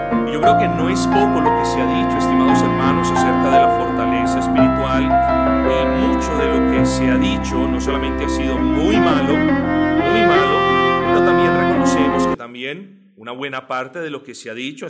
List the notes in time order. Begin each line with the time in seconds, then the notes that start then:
Already playing: G1 G2 G3 A#3 F4 A#4 C5 C#5 D#5
0.11 A#3 F4
0.43 A#1 C4 F4 F5
0.79 C4
1.12 F4 G#5
1.46 A#4 A#5
1.81 F4
2.15 C4
2.48 A#1 G#5
2.84 F2
3.16 F4 G5
3.52 A#4 F5
3.89 F4
4.24 C4
4.58 C2 C4 E4 E5
4.94 C4
5.10 F5
5.28 E4 E5
5.46 C#5
5.64 G4 C5
6.03 E4
6.38 C4 A#4
6.75 C2 C5
7.14 G2
7.50 E4
7.86 C4 G4
8.23 E4
8.57 C4 D#4
8.93 F1 F2 F3 F4
9.12 C#4
9.30 C4 D#4
9.49 C#4
9.63 D#4 F4
9.99 F4 G#4
10.34 F4 G4
10.69 C4
11.04 F2 F4
11.39 C3
11.74 C#4 F4
12.10 C4 G#4